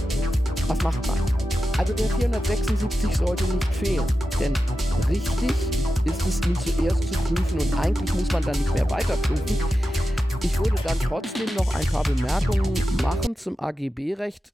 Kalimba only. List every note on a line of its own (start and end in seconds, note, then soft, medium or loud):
0.00 0.29 G4 medium
5.49 5.57 G4 medium
5.61 5.69 G4 medium
6.79 6.97 E4 medium
7.72 7.80 D4 medium
7.84 7.91 D4 medium
12.99 13.07 G4 medium
13.11 13.19 G4 medium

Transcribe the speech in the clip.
Was macht man? Also der 476 sollte nicht fehlen, denn richtig ist es, ihn zuerst zu prüfen und eigentlich muss man dann nicht mehr weiter prüfen. Ich würde dann trotzdem noch ein paar Bemerkungen machen zum AGB-Recht.